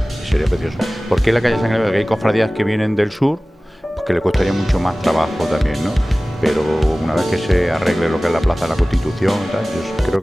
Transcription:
0.00 0.29 D5 medium
0.10 closed hi-hat medium
0.32 kick loud
0.32 snare soft
0.47 kick medium
0.47 closed hi-hat medium
0.79 1.12 B4 medium
0.79 finger snap medium
0.79 snare loud
0.79 closed hi-hat medium
1.18 kick medium
1.18 closed hi-hat medium
1.49 2.13 E3 medium
1.49 2.13 A3 medium
1.49 2.14 C#4 medium
1.49 2.14 D4 medium
1.49 2.14 F#4 medium
1.49 1.84 A4 medium
1.88 2.19 C#5 medium
2.21 3.46 E3 medium
2.21 3.47 A3 medium
2.21 3.47 C#4 medium
2.21 3.47 D4 medium
2.21 3.48 F#4 medium
2.21 2.55 B4 medium
2.56 3.10 A4 medium
3.84 3.97 D5 medium
3.98 4.19 C#5 medium
4.21 4.54 A4 medium
4.34 10.16 D3 medium
4.34 4.97 E3 medium
4.34 4.97 G3 medium
4.34 7.14 G3 medium
4.34 4.98 B3 medium
4.34 7.14 B3 medium
4.34 4.98 D4 medium
4.34 7.14 E4 medium
4.34 10.16 F#4 medium
4.34 4.98 F#4 medium
4.34 4.67 B4 medium
4.34 kick loud
4.34 crash medium
4.69 5.01 D5 medium
4.69 kick loud
4.69 closed hi-hat medium
5.03 6.29 E3 medium
5.03 6.29 G3 medium
5.03 6.29 B3 medium
5.03 6.30 D4 medium
5.03 6.30 F#4 medium
5.03 5.36 C#5 medium
5.03 finger snap medium
5.03 snare loud
5.03 closed hi-hat loud
5.40 5.94 D5 medium
5.40 closed hi-hat medium
5.61 kick loud
5.74 closed hi-hat loud
5.97 kick medium
5.97 snare soft
6.11 kick medium
6.11 closed hi-hat medium
6.46 6.78 B4 medium
6.46 finger snap medium
6.46 snare loud
6.46 closed hi-hat medium
6.82 kick medium
6.82 closed hi-hat medium
7.14 7.78 E3 medium
7.14 7.78 A3 medium
7.14 7.79 C#4 medium
7.14 7.79 D4 medium
7.14 7.79 F#4 medium
7.14 7.48 A4 medium
7.14 closed hi-hat loud
7.18 9.97 F#3 medium
7.18 9.97 A3 medium
7.18 9.97 C#5 medium
7.50 7.83 C#5 medium
7.50 kick loud
7.50 closed hi-hat medium
7.73 snare soft
7.86 9.11 E3 medium
7.86 9.12 A3 medium
7.86 9.12 C#4 medium
7.86 9.12 D4 medium
7.86 9.12 F#4 medium
7.86 8.19 B4 medium
7.86 finger snap medium
7.86 snare loud
7.86 closed hi-hat loud
8.22 8.76 A4 medium
8.22 closed hi-hat medium
8.44 kick loud
8.57 closed hi-hat loud
8.79 kick medium
8.94 kick loud
8.94 closed hi-hat medium
9.28 finger snap medium
9.28 snare loud
9.28 closed hi-hat medium
9.48 9.62 D5 medium
9.62 9.83 C#5 medium
9.62 closed hi-hat medium
9.85 10.16 A4 medium
9.98 10.16 E3 medium
9.98 10.16 G3 medium
9.98 10.16 B3 medium
9.98 10.16 D4 medium
9.98 10.16 E4 medium
9.98 10.16 F#4 medium
9.98 10.16 B4 loud
9.98 kick loud
9.98 closed hi-hat loud

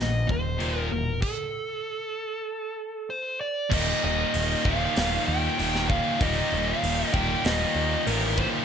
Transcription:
0.00 0.27 A#1 medium
0.00 0.24 D#2 medium
0.00 0.24 A#2 medium
0.00 0.30 D#5 loud
0.27 0.58 D#1 medium
0.27 0.56 D#2 medium
0.27 0.56 A#2 medium
0.27 kick medium
0.32 0.80 C5 medium
0.58 0.89 D#1 medium
0.58 0.88 D#2 medium
0.58 0.88 A#2 medium
0.58 0.89 D#3 medium
0.58 open hi-hat soft
0.80 0.92 A#4 medium
0.91 1.20 E1 medium
0.91 1.19 D#2 medium
0.91 1.19 A#2 medium
0.91 1.22 A#4 medium
1.22 3.37 A4 medium
1.22 kick medium
1.22 crash medium
3.10 3.40 C5 medium
3.41 3.69 D5 medium
3.71 3.92 D#1 medium
3.71 4.65 D#2 medium
3.71 4.63 A#2 medium
3.71 4.64 D#3 loud
3.71 4.64 G3 loud
3.71 4.63 G4 loud
3.71 4.04 D#5 medium
3.71 kick loud
3.71 crash loud
4.04 4.23 D#1 medium
4.04 4.68 D#5 medium
4.34 4.54 D#1 medium
4.34 open hi-hat medium
4.63 4.85 D#1 medium
4.63 5.56 D#2 medium
4.63 5.56 A#2 medium
4.63 5.56 D#3 medium
4.63 6.18 G3 medium
4.63 6.18 G4 medium
4.63 5.27 F5 loud
4.63 kick medium
4.96 5.16 D#1 medium
4.96 snare loud
4.96 open hi-hat medium
5.28 5.47 D#2 medium
5.28 5.89 G5 loud
5.57 5.98 D#1 medium
5.57 6.18 D#2 medium
5.57 6.19 A#2 medium
5.57 6.19 D#3 medium
5.57 open hi-hat medium
5.75 snare soft
5.90 6.21 F5 medium
5.90 kick medium
6.19 6.40 D#1 loud
6.19 7.11 D#2 medium
6.19 7.12 A#2 medium
6.19 7.11 D#3 loud
6.19 7.12 G3 loud
6.19 7.11 G4 loud
6.19 6.69 D#5 medium
6.19 kick loud
6.19 open hi-hat medium
6.52 6.71 D#1 medium
6.68 7.13 F5 medium
6.83 7.02 D#1 medium
6.83 open hi-hat medium
7.12 7.33 D#1 medium
7.12 8.04 D#2 medium
7.12 8.05 A#2 medium
7.12 8.04 D#3 loud
7.12 8.64 G3 medium
7.12 8.64 G4 medium
7.12 7.46 G5 medium
7.12 kick medium
7.44 7.64 D#1 loud
7.44 8.09 D#5 medium
7.44 snare loud
7.44 open hi-hat medium
7.75 7.95 D#2 medium
8.05 8.46 A1 medium
8.05 8.64 D#2 medium
8.05 8.64 A#2 medium
8.05 8.64 D#3 medium
8.05 8.39 A#4 medium
8.05 open hi-hat medium
8.38 8.46 C5 medium
8.38 kick medium

